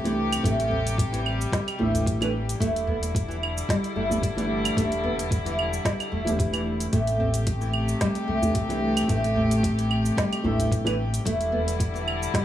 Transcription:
Already playing: C2 C3 A3 G4
0.04 E3 A3 D4 G4, closed hi-hat, cabasa
0.32 closed hi-hat, cabasa, claves
0.43 A1 E3 G3 A3 D4 G4, kick, closed hi-hat, cabasa
0.60 closed hi-hat, cabasa
0.71 C4, udu
0.87 closed hi-hat, cabasa
0.98 kick, closed hi-hat, cabasa
1.13 E3, closed hi-hat, cabasa
1.26 claves
1.41 cabasa
1.52 G3, kick, snare, closed hi-hat, cabasa
1.68 closed hi-hat, cabasa, claves
1.79 A1 E3 A3 D4 E4, udu
1.94 closed hi-hat, udu, cabasa
2.06 kick, closed hi-hat, cabasa
2.21 E3 A3 D4 B4, closed hi-hat, cabasa, claves
2.49 closed hi-hat, cabasa
2.60 E1 D3 G3 A3 E4, kick, closed hi-hat, cabasa
2.76 closed hi-hat, cabasa
2.87 B3, udu
3.03 closed hi-hat, cabasa
3.15 kick, closed hi-hat, cabasa
3.28 E3, cabasa
3.43 claves
3.58 cabasa
3.69 G3, kick, snare, closed hi-hat, cabasa
3.84 closed hi-hat, cabasa
3.96 G1 A3
4.10 E3 A3 D4 G4, udu, cabasa
4.23 kick, closed hi-hat, cabasa
4.36 E3 A3 D4 G4, closed hi-hat, cabasa
4.65 closed hi-hat, cabasa, claves
4.77 E1 E3 A3 D4 G4, kick, closed hi-hat, cabasa
4.92 closed hi-hat, cabasa
5.03 B3, udu
5.19 closed hi-hat, cabasa
5.31 kick, closed hi-hat, cabasa
5.45 E3, closed hi-hat, cabasa
5.59 claves
5.73 cabasa
5.85 G3, kick, snare, closed hi-hat, cabasa
6.00 closed hi-hat, cabasa, claves
6.12 E1 A3, udu
6.25 E3 A3 D4, closed hi-hat, udu, cabasa
6.29 G4
6.39 kick, closed hi-hat, cabasa
6.53 E3, closed hi-hat, cabasa, claves
6.80 closed hi-hat, cabasa
6.93 A1 C3 A3 G4, kick, closed hi-hat, cabasa
7.07 closed hi-hat, cabasa
7.20 C4, udu
7.34 closed hi-hat, cabasa
7.47 kick, closed hi-hat, cabasa
7.61 E3, cabasa
7.73 claves
7.89 cabasa
8.01 G3, kick, snare, closed hi-hat, cabasa
8.15 closed hi-hat, cabasa
8.28 C2 A3
8.42 E3 A3 D4 G4, udu, cabasa
8.55 kick, closed hi-hat, cabasa
8.69 E3 A3 D4 G4, closed hi-hat, cabasa
8.97 closed hi-hat, cabasa, claves
9.08 A1 E3 A3 D4 G4, kick, closed hi-hat, cabasa
9.24 closed hi-hat, cabasa
9.36 C4, udu
9.51 closed hi-hat, cabasa
9.63 kick, closed hi-hat, cabasa
9.78 E3, closed hi-hat, cabasa
9.91 claves
10.06 cabasa
10.17 G3, kick, snare, closed hi-hat, cabasa
10.33 closed hi-hat, cabasa, claves
10.44 A1 E3 A3 D4 E4, udu
10.58 closed hi-hat, udu, cabasa
10.72 kick, closed hi-hat, cabasa
10.85 E3 A3 D4 B4, closed hi-hat, cabasa, claves
11.14 closed hi-hat, cabasa
11.25 E1 D3 G3 A3 E4, kick, closed hi-hat, cabasa
11.41 closed hi-hat, cabasa
11.52 B3, udu
11.68 closed hi-hat, cabasa
11.80 kick, closed hi-hat, cabasa
11.94 E3, cabasa
12.08 claves
12.23 cabasa
12.34 G3, kick, snare, closed hi-hat, cabasa

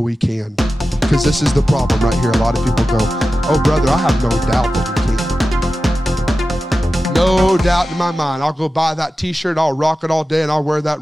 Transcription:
0.58 F3 C4, kick, snare, closed hi-hat
0.70 closed hi-hat
0.80 F1 F3, open hi-hat
0.92 D#1, closed hi-hat
1.02 G3, kick, snare, closed hi-hat
1.13 F4, closed hi-hat
1.24 F1 F3, open hi-hat
1.35 closed hi-hat
1.46 F3, kick, snare, closed hi-hat
1.57 F1, closed hi-hat
1.68 F3, open hi-hat
1.79 F1, closed hi-hat
1.90 G3, kick, snare, closed hi-hat
2.01 F1 F4, closed hi-hat
2.12 F1 F3, open hi-hat
2.23 closed hi-hat
2.34 F3, kick, snare, closed hi-hat
2.45 closed hi-hat
2.56 F1 F3, open hi-hat
2.67 D#1, closed hi-hat
2.77 G3, kick, snare, closed hi-hat
2.89 F4, closed hi-hat
2.99 F1 F3, open hi-hat
3.11 closed hi-hat
3.21 F3, kick, snare, closed hi-hat
3.32 F1, closed hi-hat
3.43 F3, open hi-hat
3.54 F1, closed hi-hat
3.65 G3, kick, snare, closed hi-hat
3.76 F1 F4, closed hi-hat
3.87 F1 F3, open hi-hat
3.98 open hi-hat
4.09 F3, kick, snare, closed hi-hat
4.20 closed hi-hat
4.31 F1 F3, open hi-hat
4.42 D#1, closed hi-hat
4.53 G3, kick, snare, closed hi-hat
4.64 F4, closed hi-hat
4.75 F1 F3, open hi-hat
4.86 closed hi-hat
4.96 F3, kick, snare, closed hi-hat
5.08 F1, closed hi-hat
5.18 F3, open hi-hat
5.30 F1, closed hi-hat
5.40 G3, kick, snare, closed hi-hat
5.51 F1 F4, closed hi-hat
5.62 F1 F3, open hi-hat
5.73 closed hi-hat
5.84 F3, kick, snare, closed hi-hat
5.95 closed hi-hat
6.06 F1 F3, open hi-hat
6.17 D#1, closed hi-hat
6.28 G3, kick, snare, closed hi-hat
6.39 F4, closed hi-hat
6.50 F1 F3, open hi-hat
6.61 closed hi-hat
6.72 F3, kick, snare, closed hi-hat
6.83 F2, closed hi-hat
6.94 F1 F3, open hi-hat
7.05 F3, closed hi-hat
7.15 F3, kick, snare, closed hi-hat
7.27 F3, closed hi-hat
7.37 G#1 G3, open hi-hat
7.49 open hi-hat
7.59 F1 F3, kick, crash

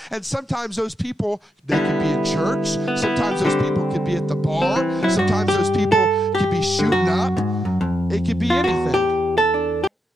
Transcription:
1.72 D3 G3 B3 E4
2.88 B3
3.02 B3 E4
3.31 G4
3.45 D3 G3 C4 G4
4.62 C4
4.76 E3
5.03 F#3 E4
5.19 G2 F#4
5.48 G4
5.92 A4
6.35 G4
6.79 D3
6.92 F#2 F#4
7.37 G#2
7.65 F#2
7.81 F2
8.50 F4
8.64 E2 F#4
8.94 G4
9.38 A4
9.54 D4
9.84 G4

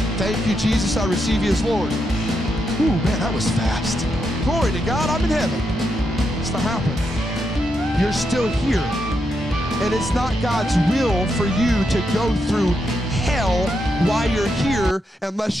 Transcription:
Already playing: A2 E3 A3
0.14 A1
0.33 A1, snare, crash
0.53 A1
0.71 D2 D3 A3 D4, kick, snare, crash
0.92 D2, kick
1.02 kick
1.12 D2, snare, crash
1.31 D2, kick
1.51 D2, kick, snare, crash
1.72 D2
1.90 D2, snare, crash
2.07 A1 A2 E3 A3, kick, crash
2.28 E2, snare, crash
2.47 A1, kick
2.58 kick
2.67 A1, snare, crash
2.87 A1, kick
3.06 A1, kick, snare, crash
3.25 A1
3.45 A1, snare, crash
3.65 E1 E2 B2 E3, kick
3.84 E1, snare, crash
4.04 E1, kick
4.14 kick
4.23 E1, snare, crash
4.43 E1, kick
4.61 E1, kick, snare, crash
4.81 E1
5.00 E1, snare, crash
5.18 A1 A2 E3 A3, kick
5.39 E2, snare, crash
5.60 A1, kick
5.70 kick
5.78 A1, snare, crash
5.99 D2, kick
6.17 E1 E2 B2, kick, snare, crash
6.21 E3
6.38 E1
6.57 E1, snare, crash
6.78 E1
6.97 E1 E2 E3, kick, crash
7.16 A1 A2 A3 D5, kick
7.36 snare, crash
7.55 D2 D3 D4 E5, kick
7.74 G5, crash
7.94 E1 E2 E3, kick
8.15 E5, snare, crash
8.38 E5
8.52 E1 E2 E3, kick, crash
8.72 A1 A2 A3 G5, kick
8.92 D6, snare, crash
9.11 D2 D3 D4, kick
9.31 crash
9.49 E1 E2 E3 D6, kick
9.70 D6, snare, crash
9.92 B5
10.10 E1 E2 E3, kick, crash
10.29 A1 A2 A3, kick
10.49 G5, snare, crash
10.68 D2 D3 D4, kick
10.90 E5, crash
11.08 E1 E2 E3 D5, kick
11.29 E5, snare, crash
11.51 E5
11.67 E1 E2 E3, kick, crash
11.88 A1 A2 A3, kick
12.08 snare, crash
12.27 D2 D3 D4, kick
12.49 crash
12.68 E1 E2 E3, kick
12.86 B1 B2 B3, snare, crash
13.25 E1 E2 E3, kick, crash
13.45 A1 A2 A3, kick
13.66 G5, snare, crash
13.85 D2 D3 D4, kick
14.05 E5, crash
14.26 E1 E2 E3 D5, kick
14.45 E5, snare, crash
14.68 G#5
14.85 E1 E2 E3, kick, crash

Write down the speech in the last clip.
Thank you, Jesus, I receive you as Lord. Ooh, man, that was fast. Glory to God, I'm in heaven. It's not happened. You're still here. And it's not God's will for you to go through hell while you're here unless